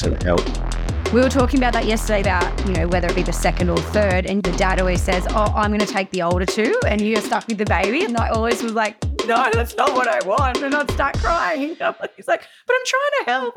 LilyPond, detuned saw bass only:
\new Staff \with { instrumentName = "Detuned saw bass" } { \clef bass \time 4/4 \key e \minor \tempo 4 = 177 e,,2~ e,,8 e,4. | e,,2~ e,,8 e,8 e,,8 b,,8 | e,,2~ e,,8 e,4. | r4 e,,8 g,,2~ g,,8 |
r1 | r1 | r1 | r1 |
e,,16 r8 e,,8 r2 r8. | }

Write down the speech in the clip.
sort of help. We were talking about that yesterday about you know whether it be the second or third, and the dad always says, "Oh, I'm going to take the older two, and you're stuck with the baby." And I always was like, "No, that's not what I want," and I'd start crying. He's like, "But I'm trying to help.